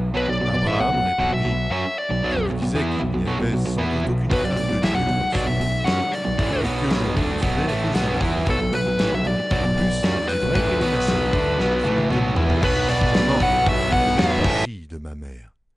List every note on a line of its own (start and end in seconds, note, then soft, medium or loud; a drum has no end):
0.00 0.13 B1 medium
0.14 0.27 B1 medium
0.14 0.27 B2 medium
0.14 0.27 F#3 loud
0.14 0.29 B4 medium
0.28 0.40 B1 medium
0.28 0.39 B2 medium
0.28 0.39 F#3 medium
0.28 0.69 D5 loud
0.41 0.53 B1 medium
0.41 0.52 B2 medium
0.41 0.52 F#3 medium
0.53 0.66 B1 medium
0.53 0.66 B2 medium
0.53 0.66 F#3 medium
0.66 0.79 A1 medium
0.66 0.79 A2 medium
0.66 0.79 E3 medium
0.66 0.80 E5 medium
0.79 0.92 B1 medium
0.79 0.91 B2 medium
0.79 0.92 F#3 medium
0.79 1.17 F#5 loud
0.92 1.05 B1 medium
0.92 1.04 B2 medium
0.92 1.06 F#3 medium
1.06 muted distorted electric guitar stroke medium
1.06 muted picked electric bass stroke soft
1.06 muted overdriven electric guitar stroke medium
1.18 1.31 B1 medium
1.18 1.30 B2 medium
1.18 1.31 F#3 medium
1.18 1.33 F#5 loud
1.32 1.44 B1 medium
1.32 1.43 B2 medium
1.32 1.44 F#3 medium
1.32 1.70 E5 medium
1.44 1.69 B1 medium
1.44 1.66 B2 medium
1.44 1.66 F#3 medium
1.71 1.83 F#2 medium
1.71 1.83 F#3 medium
1.71 1.83 C#4 medium
1.71 1.95 E5 medium
1.98 2.46 D5 medium
2.09 2.22 B1 medium
2.09 2.21 B2 medium
2.09 2.21 F#3 medium
2.22 2.35 B1 medium
2.22 2.34 B2 medium
2.22 2.34 F#3 medium
2.35 2.48 B1 medium
2.35 2.46 B2 medium
2.35 2.47 F#3 medium
2.48 2.61 B1 medium
2.48 2.61 B2 medium
2.48 2.61 F#3 medium
2.61 2.74 B1 medium
2.61 2.74 B2 medium
2.61 2.75 F#3 medium
2.74 2.99 E2 medium
2.74 3.00 E3 medium
2.74 3.00 B3 medium
2.74 3.01 E4 medium
3.00 3.13 B1 medium
3.00 3.12 B2 medium
3.00 3.13 F#3 medium
3.13 3.26 B1 medium
3.13 3.24 B2 medium
3.13 3.25 F#3 medium
3.26 3.39 B1 medium
3.26 3.38 B2 medium
3.26 3.38 F#3 loud
3.39 3.52 B1 medium
3.39 3.52 B2 medium
3.39 3.52 F#3 medium
3.53 3.65 B1 medium
3.53 3.65 B2 medium
3.53 3.65 F#3 medium
3.66 3.78 B1 medium
3.66 3.78 B2 medium
3.66 3.79 F#3 medium
3.78 4.03 E2 medium
3.78 4.04 E3 medium
3.78 4.04 B3 medium
3.78 4.04 E4 medium
4.05 4.29 B1 medium
4.05 4.26 B2 medium
4.05 4.26 F#3 medium
4.30 4.44 B1 medium
4.30 4.43 B2 medium
4.30 4.43 F#3 medium
4.30 4.45 B4 medium
4.30 kick loud
4.30 open hi-hat medium
4.44 4.56 B1 medium
4.44 4.57 B2 medium
4.44 4.57 F#3 medium
4.44 4.84 D5 medium
4.57 4.69 B1 medium
4.57 4.70 B2 medium
4.57 4.70 F#3 medium
4.57 open hi-hat medium
4.71 4.83 B1 medium
4.71 4.83 B2 medium
4.71 4.84 F#3 medium
4.83 4.95 A1 medium
4.83 4.96 A2 medium
4.83 4.96 E3 medium
4.83 4.97 E5 medium
4.83 snare loud
4.83 open hi-hat medium
4.95 5.09 B1 medium
4.95 5.09 B2 medium
4.95 5.10 F#3 medium
4.95 5.36 F#5 loud
5.07 5.22 B1 medium
5.07 5.22 B2 medium
5.07 5.21 F#3 medium
5.07 open hi-hat soft
5.12 5.23 F#3 medium
5.21 muted overdriven electric guitar stroke medium
5.21 muted distorted electric guitar stroke medium
5.21 muted picked electric bass stroke soft
5.32 5.47 B1 medium
5.32 5.46 B2 medium
5.32 5.47 F#3 loud
5.32 5.47 D5 medium
5.32 kick medium
5.32 open hi-hat medium
5.47 5.61 B1 medium
5.47 5.60 B2 medium
5.47 5.60 F#3 medium
5.47 5.88 E5 medium
5.61 5.86 B1 medium
5.61 5.82 B2 medium
5.61 5.82 F#3 medium
5.61 open hi-hat medium
5.84 6.00 F#2 medium
5.84 5.99 F#3 medium
5.84 5.99 C#4 loud
5.84 6.13 F#5 medium
5.84 snare loud
5.84 open hi-hat medium
6.12 6.61 D5 medium
6.12 open hi-hat medium
6.26 6.38 B1 medium
6.26 6.38 B2 medium
6.26 6.38 F#3 medium
6.38 6.51 A1 medium
6.38 6.51 A2 medium
6.38 6.51 E3 loud
6.38 kick loud
6.38 open hi-hat medium
6.52 6.64 D2 medium
6.52 6.64 D3 medium
6.52 6.64 A3 loud
6.65 7.14 B1 medium
6.65 7.16 B2 medium
6.65 7.17 F#3 loud
6.65 7.17 B3 medium
6.65 open hi-hat medium
6.90 snare loud
6.90 open hi-hat medium
7.17 7.41 D2 medium
7.17 7.42 D3 medium
7.17 7.43 A3 medium
7.17 7.43 D4 loud
7.17 kick medium
7.17 open hi-hat medium
7.42 7.67 B1 medium
7.42 7.68 B2 medium
7.42 7.68 F#3 loud
7.42 7.69 B3 medium
7.42 kick medium
7.42 open hi-hat medium
7.68 7.93 A1 medium
7.68 7.94 A2 medium
7.68 7.95 E3 medium
7.68 7.95 A3 loud
7.68 open hi-hat medium
7.94 8.19 B1 loud
7.94 8.20 B2 medium
7.94 8.21 F#3 medium
7.94 8.20 B3 loud
7.94 snare medium
7.94 open hi-hat medium
8.21 8.45 E2 medium
8.21 8.46 E3 medium
8.21 8.46 B3 medium
8.21 8.47 E4 loud
8.21 kick loud
8.21 open hi-hat medium
8.46 8.57 B1 medium
8.46 8.58 B2 medium
8.46 8.58 F#3 loud
8.46 8.74 A4 medium
8.46 kick loud
8.46 open hi-hat medium
8.58 8.71 B1 medium
8.58 8.72 B2 medium
8.58 8.72 F#3 medium
8.71 8.84 B1 medium
8.71 8.85 B2 medium
8.71 8.86 F#3 medium
8.71 9.14 B4 medium
8.71 open hi-hat medium
8.85 8.97 B1 medium
8.85 8.97 B2 medium
8.85 8.98 F#3 medium
8.98 9.11 A1 medium
8.98 9.11 A2 medium
8.98 9.11 E3 medium
8.98 snare loud
8.98 open hi-hat medium
9.12 9.23 B1 medium
9.12 9.24 B2 medium
9.12 9.25 F#3 medium
9.12 9.27 E5 loud
9.24 9.37 B1 medium
9.24 9.37 B2 medium
9.24 9.39 F#3 medium
9.24 9.52 D5 medium
9.24 open hi-hat soft
9.38 muted distorted electric guitar stroke medium
9.38 muted overdriven electric guitar stroke medium
9.51 9.63 B1 medium
9.51 9.62 B2 medium
9.51 9.62 F#3 medium
9.51 10.32 D5 loud
9.51 kick loud
9.51 open hi-hat medium
9.63 9.75 B1 medium
9.63 9.76 B2 medium
9.63 9.76 F#3 medium
9.76 10.01 B1 medium
9.76 9.98 B2 medium
9.76 9.98 F#3 medium
9.76 open hi-hat soft
10.03 10.15 F#2 medium
10.03 10.15 F#3 medium
10.03 10.16 C#4 medium
10.03 snare loud
10.03 open hi-hat medium
10.28 10.54 B4 medium
10.28 open hi-hat medium
10.41 10.54 B1 medium
10.41 10.54 B2 medium
10.41 10.55 F#3 medium
10.55 10.66 A1 medium
10.55 10.67 A2 medium
10.55 10.68 E3 medium
10.55 12.07 B4 medium
10.55 kick loud
10.55 open hi-hat medium
10.67 10.80 D2 medium
10.67 10.80 D3 medium
10.67 10.81 A3 loud
10.80 11.29 B1 medium
10.80 11.32 B2 medium
10.80 11.32 F#3 loud
10.80 11.33 B3 loud
10.80 open hi-hat medium
11.07 snare medium
11.07 open hi-hat medium
11.32 11.58 D2 medium
11.32 11.57 D3 medium
11.32 11.58 A3 medium
11.32 11.58 D4 medium
11.32 kick medium
11.32 open hi-hat medium
11.58 11.83 B1 medium
11.58 11.84 B2 medium
11.58 11.84 F#3 medium
11.58 11.85 B3 medium
11.58 snare medium
11.84 12.09 A1 medium
11.84 12.10 A2 medium
11.84 12.10 E3 medium
11.84 12.10 A3 medium
11.84 high tom medium
11.98 high tom medium
12.10 12.35 B1 medium
12.10 12.36 B2 medium
12.10 12.36 F#3 loud
12.10 12.37 B3 loud
12.10 mid tom medium
12.36 12.61 E2 medium
12.36 12.61 E3 medium
12.36 12.62 B3 medium
12.36 12.63 E4 loud
12.36 floor tom medium
12.50 floor tom medium
12.61 12.86 B1 loud
12.61 13.90 B2 medium
12.61 13.91 F#3 medium
12.61 14.43 B3 medium
12.61 13.90 B3 medium
12.61 14.43 F#4 medium
12.61 14.43 B4 medium
12.61 12.89 B4 medium
12.61 kick loud
12.61 crash loud
12.88 13.13 B1 medium
12.88 13.43 D5 medium
12.88 open hi-hat medium
13.01 kick medium
13.14 13.39 B1 loud
13.14 snare loud
13.14 open hi-hat medium
13.39 13.64 B1 medium
13.39 14.16 B2 medium
13.39 14.17 F#3 medium
13.39 14.16 B3 medium
13.39 13.68 F#5 loud
13.39 kick medium
13.39 open hi-hat medium
13.66 13.90 B1 medium
13.66 13.92 E5 loud
13.66 kick loud
13.66 open hi-hat medium
13.92 14.16 B1 medium
13.92 14.16 B2 medium
13.92 14.17 F#3 medium
13.92 14.17 B3 medium
13.92 14.19 F#5 medium
13.92 kick medium
13.92 open hi-hat medium
14.07 snare soft
14.18 14.42 E2 loud
14.18 14.42 B2 medium
14.18 14.43 F#3 medium
14.18 14.44 B3 medium
14.18 14.65 E5 loud
14.18 snare loud
14.18 open hi-hat medium
14.43 14.65 A1 medium
14.43 14.65 A2 loud
14.43 14.65 E3 loud
14.43 14.65 A3 medium
14.43 14.65 E4 medium
14.43 14.65 C5 medium
14.43 kick loud
14.43 crash loud